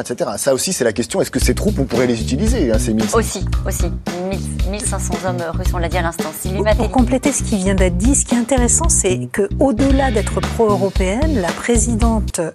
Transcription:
1.41 fingered electric bass B1, kick, closed hi-hat
1.67 fingered electric bass B1, closed hi-hat
1.94 snare, closed hi-hat
2.20 fingered electric bass D2, closed hi-hat
2.47 fingered electric bass B1, kick, closed hi-hat
2.74 fingered electric bass B2, kick, closed hi-hat
2.99 muted fingered electric bass stroke, snare, closed hi-hat
3.14 fingered electric bass B1
3.27 closed hi-hat
3.41 fingered electric bass A#1
3.53 fingered electric bass B1, kick, closed hi-hat
3.79 fingered electric bass B1, kick, closed hi-hat
4.06 snare, closed hi-hat
4.32 fingered electric bass D2, closed hi-hat
4.59 kick, closed hi-hat
4.85 fingered electric bass B1, closed hi-hat
5.12 snare, closed hi-hat
5.27 fingered electric bass B2
5.38 closed hi-hat
5.54 fingered electric bass A#1
5.65 fingered electric bass B1, kick, closed hi-hat
5.91 fingered electric bass B1, closed hi-hat
6.18 snare, closed hi-hat
6.45 fingered electric bass D2, closed hi-hat
6.71 fingered electric bass B1, kick, closed hi-hat
6.98 fingered electric bass B2, kick, closed hi-hat
7.24 muted fingered electric bass stroke, snare, closed hi-hat
7.40 fingered electric bass B1
7.51 closed hi-hat
7.66 fingered electric bass A#1
7.78 fingered electric bass B1, kick, closed hi-hat
8.04 fingered electric bass B1, kick, closed hi-hat
8.30 snare, closed hi-hat
8.57 fingered electric bass D2, kick, closed hi-hat
8.84 fingered electric bass B1, kick
9.10 fingered electric bass B2
9.36 muted fingered electric bass stroke
9.51 fingered electric bass B1
9.77 fingered electric bass A#1, snare
9.90 fingered electric bass B1, kick, crash
10.17 closed hi-hat
10.31 fingered electric bass D2
10.42 fingered electric bass D2, snare, clap, closed hi-hat
10.69 fingered electric bass B2, open hi-hat
10.95 kick, closed hi-hat
11.10 muted fingered electric bass stroke
11.22 fingered electric bass F#2, kick, open hi-hat
11.48 snare, clap, closed hi-hat
11.75 fingered electric bass D2, kick, closed hi-hat
11.89 fingered electric bass A#1
12.01 fingered electric bass B1, kick, closed hi-hat

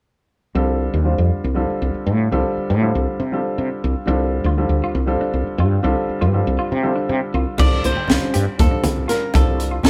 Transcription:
0.55 fretless electric bass C2, grand piano D3 G3 C4 F4 A4
0.94 fretless electric bass D#2
1.04 grand piano D3 G3 C4 F4 C5
1.18 fretless electric bass F2
1.44 fretless electric bass C2
1.54 grand piano D3 G3 C4 F4 A4
1.70 muted fretless electric bass stroke
1.82 fretless electric bass C2
1.94 muted fretless electric bass stroke
2.07 fretless electric bass A2
2.31 fretless electric bass C2, grand piano D3 G3 C4 F4 A4
2.57 muted fretless electric bass stroke
2.70 fretless electric bass A2
2.81 grand piano D3 G3 C4 F4 A4
2.95 fretless electric bass C2
3.20 fretless electric bass C3
3.32 grand piano D3 G3 C4 F4 A4
3.58 fretless electric bass C3
3.84 fretless electric bass C2
4.06 fretless electric bass C2, grand piano D3 G3 C4 F4 A4, clean electric guitar D4
4.44 fretless electric bass D2, clean electric guitar F4
4.57 grand piano D3 G3 C4 F4 A4
4.69 fretless electric bass D2
4.84 clean electric guitar F4
4.95 fretless electric bass C2
5.06 grand piano D3 G3 C4 F4 A4
5.20 clean electric guitar D4, muted fretless electric bass stroke
5.34 fretless electric bass C2
5.47 muted fretless electric bass stroke
5.58 fretless electric bass G2, clean electric guitar F4
5.83 fretless electric bass C2, grand piano D3 G3 C4 F4 A4, clean electric guitar D4
6.09 muted fretless electric bass stroke
6.21 fretless electric bass G2, clean electric guitar F4
6.33 grand piano D3 G3 C4 F4 A4
6.47 fretless electric bass C2
6.59 clean electric guitar F4
6.72 fretless electric bass C3
6.82 grand piano D3 G3 C4 F4 A4
6.96 clean electric guitar D4
7.09 fretless electric bass C3
7.34 fretless electric bass C2, clean electric guitar F4
7.58 fretless electric bass C2, grand piano D3 G3 C4 F4 A4, clean electric guitar D#4, nylon-string guitar D5, kick, crash, muted conga
7.84 fretless electric bass C2, nylon-string guitar C5, closed hi-hat
7.95 clean electric guitar G4, high conga, low conga
8.07 fretless electric bass C2, grand piano D3 G3 C4 F4 C5, snare, closed hi-hat, low conga
8.21 muted conga
8.34 fretless electric bass G2, clean electric guitar G4, closed hi-hat
8.46 muted fretless electric bass stroke
8.58 fretless electric bass D#2, grand piano D3 G3 C4 F4 C5, nylon-string guitar A4, kick, closed hi-hat
8.71 clean electric guitar D4
8.84 fretless electric bass C2, closed hi-hat, muted conga, high conga
8.96 low conga
9.08 clean electric guitar F4, nylon-string guitar A#4, snare, closed hi-hat
9.34 fretless electric bass C2, grand piano D3 G3 C4 F4 A4, clean electric guitar D#4, nylon-string guitar A4, kick, closed hi-hat, muted conga
9.47 fretless electric bass C2
9.60 closed hi-hat
9.71 clean electric guitar F4, low conga
9.83 fretless electric bass C2, grand piano D3 G3 C4 F4 A4, nylon-string guitar A4, snare, closed hi-hat, low conga

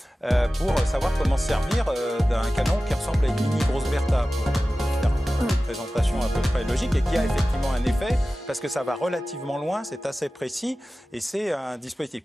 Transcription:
0.31 fm bass D#1, grand piano D#3 G4 A#4 C#5 D#5 G5, ambient pad F4, analog synth pad D#5 C#6 G6, kick, closed hi-hat, tambourine
0.44 ambient pad A#4, closed hi-hat
0.54 ambient pad D#5, open hi-hat, tambourine
0.68 fm bass D#1, grand piano D#3 G4 A#4 C#5 D#5 G5, closed hi-hat, tambourine
0.77 kick, clap, closed hi-hat, tambourine
0.90 ambient pad G5, closed hi-hat, tambourine
1.01 fm bass D#1, grand piano D#3 G4 A#4 C#5 D#5 A#5, open hi-hat, tambourine
1.15 closed hi-hat, tambourine
1.25 fm bass D#1, grand piano D#3 G4 A#4 C#5 D#5 G5, finger snap, kick, closed hi-hat, tambourine
1.39 closed hi-hat, tambourine
1.49 fm bass D#1, grand piano D#3 G4 A#4 C#5 D#5 G5, finger snap, open hi-hat, tambourine
1.62 closed hi-hat, tambourine
1.72 kick, clap, closed hi-hat, tambourine
1.86 closed hi-hat, tambourine
1.95 analog synth pad G#4 F5 C6, open hi-hat, tambourine
2.10 closed hi-hat, tambourine
2.19 fm bass G#1, grand piano G#3 F4 G#4 C5 D#5 F5, kick, closed hi-hat, tambourine
2.34 closed hi-hat
2.39 ambient pad G#5
2.43 open hi-hat, tambourine
2.57 fm bass G#1, grand piano G#3 F4 G#4 C5 D#5 F5, closed hi-hat, tambourine
2.66 kick, clap, closed hi-hat, tambourine
2.81 closed hi-hat, tambourine
2.90 fm bass G#1, grand piano G#3 F4 G#4 C5 D#5 F5, kick, open hi-hat, tambourine
3.04 closed hi-hat, tambourine
3.14 finger snap, kick, closed hi-hat, tambourine
3.28 fm bass G#2, grand piano G#3 F4 G#4 C5 D#5 F5, open hi-hat, tambourine
3.38 finger snap, open hi-hat, tambourine, high conga
3.51 closed hi-hat, tambourine, high conga
3.61 fm bass G#1, grand piano C#3 F4 G#4 C5 D#5 F5, kick, clap, closed hi-hat, tambourine
3.75 closed hi-hat, tambourine
3.85 fm bass C#2, grand piano C#3 F4 G#4 C5 C#5 F5, analog synth pad C#5 F6, open hi-hat, tambourine
3.98 closed hi-hat, tambourine
4.09 fm bass C#2, grand piano C#3 F4 G#4 C5 C#5 F5, kick, closed hi-hat, tambourine
4.23 closed hi-hat
4.32 open hi-hat, tambourine
4.46 fm bass C#2, grand piano C#3 F4 G#4 C5 C#5 F5, closed hi-hat, tambourine
4.55 kick, clap, closed hi-hat, tambourine
4.70 closed hi-hat, tambourine
4.79 fm bass C#2, grand piano C#3 F4 G#4 C5 C#5 G#5, open hi-hat, tambourine
4.93 closed hi-hat, tambourine
5.03 fm bass C#2, grand piano C#3 F4 G#4 C5 C#5 F5, finger snap, kick, closed hi-hat, tambourine
5.17 closed hi-hat, tambourine
5.27 fm bass C#2, grand piano C#3 F4 G#4 C5 C#5 F5, finger snap, open hi-hat, tambourine
5.41 closed hi-hat, tambourine
5.50 kick, clap, closed hi-hat, tambourine
5.64 closed hi-hat, tambourine
5.74 open hi-hat, tambourine
5.88 closed hi-hat, tambourine
5.97 fm bass F1, grand piano F3 F4 G#4 C5 D#5 F5, analog synth pad F5 D#6 G#6, kick, closed hi-hat, tambourine
6.12 closed hi-hat, tambourine, high conga
6.21 open hi-hat, tambourine
6.35 fm bass F1, grand piano F3 F4 G#4 C5 D#5 F5, closed hi-hat, tambourine
6.44 kick, clap, closed hi-hat, tambourine
6.59 closed hi-hat, tambourine
6.68 fm bass F1, grand piano F3 F4 G#4 C5 D#5 F5, kick, open hi-hat, tambourine
6.82 closed hi-hat, tambourine
6.92 finger snap, kick, closed hi-hat, tambourine
7.06 fm bass F1, grand piano F3 F4 G#4 C5 D#5 F5, open hi-hat, tambourine
7.15 finger snap, open hi-hat, tambourine, high conga
7.29 fm bass F1, grand piano F3 F4 G#4 C5 D#5 G#5, closed hi-hat, tambourine, high conga
7.39 kick, clap, closed hi-hat, tambourine
7.53 fm bass F1, grand piano F3 F4 G#4 C5 D#5 F5, closed hi-hat, tambourine
7.63 open hi-hat, tambourine
7.77 closed hi-hat, tambourine
7.87 fm bass F1, grand piano F4 G#4 C5 D#5 F5, ambient pad F4, analog synth pad F5 D#6, kick, snare
7.95 ambient pad A#4
8.02 ambient pad D#5
8.08 fm bass F1, grand piano F4 G#4 C5 D#5 F5, ambient pad G#5, kick, crash

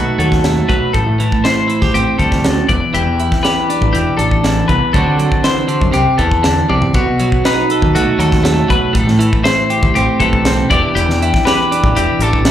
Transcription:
Already playing: clean electric guitar B2 F#3 A3 D#4 F#4 B4
0.18 fingered electric bass D#2, clean electric guitar F#3 A4, closed hi-hat
0.32 kick, snare
0.44 clean electric guitar A3, snare, closed hi-hat
0.69 fingered electric bass B1, clean electric guitar F#3 B4, kick, closed hi-hat
0.93 fingered electric bass A1, clean electric guitar A2 A4, kick, closed hi-hat
1.06 fingered electric bass A2
1.20 clean electric guitar E3, closed hi-hat
1.32 kick
1.44 clean electric guitar E4 C5, snare, closed hi-hat
1.68 clean electric guitar E4, closed hi-hat
1.82 fingered electric bass D2, clean electric guitar G4, kick, snare
1.94 fingered electric bass A1, clean electric guitar C4 G4, closed hi-hat
2.19 fingered electric bass D2, clean electric guitar G2 A4, kick, closed hi-hat
2.32 kick, snare
2.44 clean electric guitar F#2, snare, closed hi-hat
2.69 fingered electric bass E1, clean electric guitar E2 D5, kick, closed hi-hat
2.94 fingered electric bass E1, clean electric guitar E3 G4, closed hi-hat
3.06 fingered electric bass E2
3.20 clean electric guitar E4, closed hi-hat
3.32 kick, snare
3.43 clean electric guitar G4 B4, snare, closed hi-hat
3.70 clean electric guitar D4, closed hi-hat
3.81 fingered electric bass A1, kick
3.93 fingered electric bass E1, clean electric guitar E3 G4, closed hi-hat
4.17 fingered electric bass A1, clean electric guitar D4 A4, closed hi-hat
4.31 kick
4.44 clean electric guitar E3, snare, closed hi-hat
4.68 fingered electric bass C2, clean electric guitar E2 B4, kick, closed hi-hat
4.93 fingered electric bass D2, clean electric guitar D3 F#3 C4 D4 A4, kick, closed hi-hat
4.98 clean electric guitar F#4
5.07 fingered electric bass D3
5.18 clean electric guitar F#3, closed hi-hat
5.32 kick
5.44 clean electric guitar E3 C5, snare, closed hi-hat
5.68 clean electric guitar D3, closed hi-hat
5.81 fingered electric bass F#2, kick
5.92 fingered electric bass C2, clean electric guitar C3 G4, closed hi-hat
6.18 fingered electric bass E2, clean electric guitar E3 A4, kick, closed hi-hat
6.32 kick
6.43 clean electric guitar D3, snare, closed hi-hat
6.69 fingered electric bass C2, clean electric guitar C3 D5, high tom
6.82 floor tom
6.94 fingered electric bass B1, clean electric guitar B2 F#4, kick, closed hi-hat
7.06 fingered electric bass B2
7.19 clean electric guitar F#3, closed hi-hat
7.32 kick
7.45 clean electric guitar D#4 B4, snare, closed hi-hat
7.70 clean electric guitar A4, closed hi-hat
7.82 fingered electric bass D#2, kick
7.94 fingered electric bass B1, clean electric guitar A3 F#4, closed hi-hat
8.18 fingered electric bass D#2, clean electric guitar F#3 A4, closed hi-hat
8.32 kick, snare
8.44 clean electric guitar A3, snare, closed hi-hat
8.68 fingered electric bass B1, clean electric guitar F#3 B4, kick, closed hi-hat
8.93 fingered electric bass A1, clean electric guitar A2 A4, kick, closed hi-hat
9.07 fingered electric bass A2, snare
9.19 clean electric guitar E3, closed hi-hat
9.33 kick
9.44 clean electric guitar E4 C5, snare, closed hi-hat
9.70 clean electric guitar G4, closed hi-hat
9.83 fingered electric bass D2, kick
9.95 fingered electric bass A1, clean electric guitar C4 G4, closed hi-hat
10.19 fingered electric bass B1, clean electric guitar E3 A4, kick, closed hi-hat
10.33 kick
10.45 clean electric guitar C4, snare, closed hi-hat
10.70 fingered electric bass E1, clean electric guitar E2 E3 D4 E4 G4 D5, kick, closed hi-hat
10.95 fingered electric bass E1, clean electric guitar E3 G4, closed hi-hat
11.09 fingered electric bass E2, snare
11.22 clean electric guitar E4, closed hi-hat
11.34 kick, snare
11.45 clean electric guitar G4 B4, snare, closed hi-hat
11.72 clean electric guitar D4, closed hi-hat
11.83 fingered electric bass A1, kick
11.95 fingered electric bass E1, clean electric guitar E3 G4, closed hi-hat
12.19 fingered electric bass A1, clean electric guitar D4 A4, closed hi-hat
12.33 kick
12.45 clean electric guitar E3, snare, closed hi-hat

